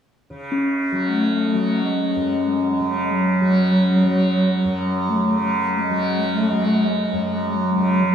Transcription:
0.30 2.79 C#3 soft
0.52 8.14 C#4 medium
0.92 1.54 F#3 soft
1.08 1.84 A3 medium
1.54 3.41 F#3 soft
1.83 3.12 G#3 medium
2.16 4.64 F#2 soft
2.80 5.27 C#3 soft
3.11 5.11 F#3 medium
3.41 4.04 F#3 soft
4.04 5.90 F#3 soft
4.64 7.12 F#2 medium
5.09 5.48 A3 medium
5.28 7.74 C#3 soft
5.77 6.37 G#3 medium
5.90 6.51 F#3 soft
6.37 6.49 A3 medium
6.49 8.14 F#3 soft
6.49 6.69 G#3 medium
6.69 6.82 A3 medium
6.82 7.44 G#3 medium
7.12 8.14 F#2 soft
7.44 7.55 G#3 soft
7.54 8.14 F#3 medium
7.75 8.14 C#3 soft
8.03 8.14 F#3 soft

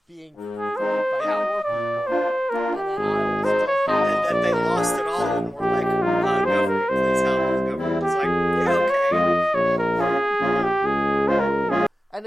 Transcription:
0.35 0.68 G#2 medium
0.57 0.78 G#4 medium
0.77 0.99 G#3 soft
0.77 1.00 C4 soft
0.77 1.22 C5 medium
0.81 1.00 D#4 medium
1.20 1.43 G#3 soft
1.20 1.43 C4 soft
1.20 1.43 D#4 soft
1.20 1.63 D#5 medium
1.64 1.99 A#2 medium
1.64 2.09 D5 medium
2.07 2.29 A#3 soft
2.07 2.30 D4 soft
2.07 2.30 F4 medium
2.07 2.51 C5 medium
2.50 2.73 A#3 medium
2.50 2.73 D4 soft
2.50 2.74 F4 medium
2.50 2.74 A#4 medium
2.76 2.99 G4 medium
2.97 3.55 G#1 medium
2.97 3.46 G#4 medium
3.43 3.63 G#3 medium
3.43 3.63 C4 soft
3.43 3.63 D#4 medium
3.43 3.66 C5 medium
3.68 3.87 C#5 medium
3.87 4.15 G#1 medium
3.87 4.07 G#3 soft
3.87 4.08 C4 soft
3.87 4.08 D#4 medium
3.87 4.34 D#5 medium
4.30 4.87 A#1 medium
4.30 4.55 D5 medium
4.53 4.78 A#4 medium
4.75 4.94 F3 medium
4.75 4.95 A#3 soft
4.75 4.95 D4 medium
4.75 5.41 G#4 medium
5.17 5.46 A#1 medium
5.17 5.37 F3 medium
5.17 5.38 A#3 soft
5.17 5.38 D4 medium
5.60 6.50 A#1 medium
5.60 5.81 G4 medium
5.82 6.04 G4 medium
6.02 6.23 G3 medium
6.02 6.24 A#3 medium
6.02 6.24 D#4 medium
6.02 6.25 F4 medium
6.24 6.47 G4 medium
6.45 6.76 G2 medium
6.45 6.67 G3 medium
6.45 6.67 A#3 soft
6.45 6.67 D#4 medium
6.45 6.67 C5 loud
6.68 6.91 A#4 medium
6.89 7.79 C2 medium
6.89 7.77 C5 medium
7.34 7.54 G3 medium
7.34 7.54 C4 soft
7.34 7.55 E4 medium
7.77 8.07 E2 medium
7.77 7.98 G3 medium
7.77 7.99 C4 medium
7.77 7.99 E4 medium
8.02 8.26 G4 medium
8.23 8.80 F2 medium
8.23 8.69 G#4 medium
8.66 8.87 G#3 medium
8.66 8.87 C4 soft
8.66 8.87 F4 medium
8.66 8.92 C5 medium
8.90 9.14 C#5 medium
9.11 9.39 F2 medium
9.11 9.30 G#3 soft
9.11 9.31 C4 medium
9.11 9.31 F4 medium
9.11 9.56 D#5 medium
9.55 10.11 A#1 medium
9.55 9.76 C#5 medium
9.78 10.02 A#4 medium
9.97 10.17 A#3 soft
9.97 10.17 C#4 soft
9.97 10.17 F4 medium
9.97 10.65 G#4 medium
10.40 10.69 A#1 medium
10.40 10.60 A#3 medium
10.40 10.61 C#4 soft
10.40 10.61 F4 medium
10.63 10.87 G4 medium
10.83 11.70 C#2 medium
10.83 11.30 G#4 medium
11.27 11.46 G#3 medium
11.27 11.46 C#4 medium
11.27 11.47 F4 medium
11.27 11.41 C5 medium
11.40 11.71 A#4 medium
11.68 11.87 A#1 medium
11.68 11.87 G#3 medium
11.68 11.87 C#4 medium
11.68 11.87 F4 medium
11.68 11.87 G#4 medium

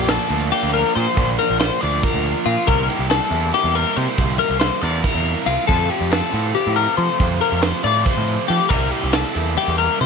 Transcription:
0.00 0.17 A#1 loud
0.00 0.32 A#2 medium
0.00 0.32 F3 loud
0.00 0.30 A#3 loud
0.00 1.17 A#3 medium
0.00 0.28 D4 loud
0.09 0.52 A4 medium
0.09 snare loud
0.09 ride loud
0.29 0.50 D2 loud
0.29 1.13 A#2 medium
0.29 1.15 F3 medium
0.29 1.17 A#3 medium
0.29 1.18 D4 medium
0.29 ride medium
0.52 0.73 G4 medium
0.52 ride loud
0.63 0.82 D2 medium
0.73 0.95 A#4 medium
0.73 ride medium
0.95 1.05 A#2 medium
0.95 1.38 C5 medium
0.95 ride medium
1.14 1.36 A#1 loud
1.14 1.78 A#2 loud
1.14 1.80 F3 medium
1.14 1.82 A#3 loud
1.14 kick loud
1.14 ride loud
1.19 1.83 D4 loud
1.39 1.59 A#4 medium
1.39 snare soft
1.39 ride medium
1.50 1.69 A#1 loud
1.60 1.81 C5 medium
1.60 snare loud
1.60 ride loud
1.80 2.02 D2 loud
1.80 2.65 A#2 medium
1.80 2.66 F3 medium
1.80 2.67 A#3 medium
1.80 2.69 D4 medium
1.80 2.03 D5 medium
1.80 ride medium
2.03 2.46 A#4 medium
2.03 kick loud
2.03 ride medium
2.14 2.33 D2 medium
2.26 ride medium
2.46 2.56 A#2 medium
2.46 2.67 F4 medium
2.46 ride medium
2.65 2.87 C2 loud
2.65 3.35 C3 medium
2.65 3.34 G3 loud
2.65 3.33 A#3 loud
2.65 3.31 E4 loud
2.65 2.89 A#4 loud
2.65 kick loud
2.65 crash loud
2.89 3.10 G4 medium
2.89 snare soft
2.89 ride medium
2.99 3.19 C2 loud
3.10 3.53 A4 medium
3.10 snare loud
3.10 ride loud
3.31 3.51 E2 loud
3.31 4.18 G3 medium
3.31 4.17 A#3 medium
3.31 4.20 E4 medium
3.31 ride medium
3.35 4.16 C3 medium
3.54 3.75 G4 medium
3.54 snare soft
3.54 ride loud
3.64 3.83 E2 medium
3.75 3.97 A#4 medium
3.75 ride medium
3.96 4.06 C3 loud
3.96 4.39 C5 medium
3.96 ride medium
4.17 4.37 C2 loud
4.17 4.80 C3 medium
4.17 4.82 G3 loud
4.17 4.82 A#3 loud
4.17 4.85 E4 loud
4.17 kick loud
4.17 ride loud
4.39 4.59 A#4 medium
4.39 ride medium
4.50 4.69 C2 medium
4.60 4.82 C5 medium
4.60 snare loud
4.60 ride loud
4.81 5.02 E2 loud
4.81 5.66 C3 medium
4.81 5.68 G3 medium
4.81 5.68 A#3 medium
4.81 5.69 E4 medium
4.81 5.04 D5 medium
4.81 snare soft
4.81 ride medium
5.04 5.47 A#4 loud
5.04 kick loud
5.04 snare soft
5.04 ride loud
5.14 5.34 E2 medium
5.25 ride medium
5.46 5.56 C2 medium
5.46 5.67 F4 medium
5.46 ride medium
5.66 6.35 F2 medium
5.66 5.88 F2 loud
5.66 6.31 C3 loud
5.66 6.33 F3 loud
5.66 6.33 A3 loud
5.66 6.32 C4 medium
5.66 6.31 F4 loud
5.66 5.90 A4 medium
5.66 kick loud
5.66 crash loud
5.90 6.12 G4 medium
5.90 ride medium
6.01 6.20 F2 medium
6.12 6.54 A4 medium
6.12 snare loud
6.12 ride loud
6.32 6.53 A2 loud
6.32 7.17 C3 medium
6.32 7.18 F3 medium
6.32 7.18 A3 medium
6.32 7.20 C4 medium
6.32 7.17 F4 medium
6.32 ride medium
6.36 7.17 F2 medium
6.55 6.76 G4 medium
6.55 snare soft
6.55 ride loud
6.67 6.86 A2 loud
6.76 6.97 A#4 medium
6.76 ride medium
6.97 7.08 F3 loud
6.97 7.41 C5 medium
6.97 ride medium
7.18 7.81 F2 medium
7.18 7.39 F2 loud
7.18 7.82 C3 loud
7.18 7.82 F3 loud
7.18 7.83 A3 medium
7.18 7.85 C4 loud
7.18 7.84 F4 loud
7.18 kick loud
7.18 ride loud
7.41 7.62 A#4 medium
7.41 ride medium
7.52 7.71 F2 medium
7.62 7.84 C5 medium
7.62 snare loud
7.62 ride loud
7.82 8.68 F2 medium
7.82 8.04 A2 loud
7.82 8.68 C3 medium
7.82 8.69 F3 medium
7.82 8.70 A3 medium
7.82 8.72 C4 medium
7.82 8.70 F4 medium
7.82 8.05 D5 medium
7.82 snare soft
7.82 ride medium
8.05 8.48 C5 medium
8.05 kick loud
8.05 ride loud
8.17 8.37 A2 medium
8.27 ride medium
8.48 8.59 F3 medium
8.48 8.69 G4 medium
8.48 snare soft
8.48 ride medium
8.69 8.90 C2 loud
8.69 9.37 C3 loud
8.69 9.37 G3 loud
8.69 9.35 A#3 loud
8.69 9.34 E4 loud
8.69 8.91 A#4 medium
8.69 kick loud
8.69 crash loud
8.91 9.13 G4 medium
8.91 ride medium
9.04 9.23 C2 loud
9.13 9.57 A4 medium
9.13 snare loud
9.13 ride loud
9.35 9.55 E2 medium
9.35 10.06 C3 medium
9.35 10.06 G3 medium
9.35 10.06 A#3 medium
9.35 10.06 E4 medium
9.35 snare soft
9.35 ride medium
9.57 9.78 G4 medium
9.57 ride loud
9.68 9.87 E2 medium
9.78 10.00 A#4 medium
9.78 ride medium
10.01 10.06 C3 loud
10.01 10.06 C5 medium
10.01 snare soft
10.01 ride medium

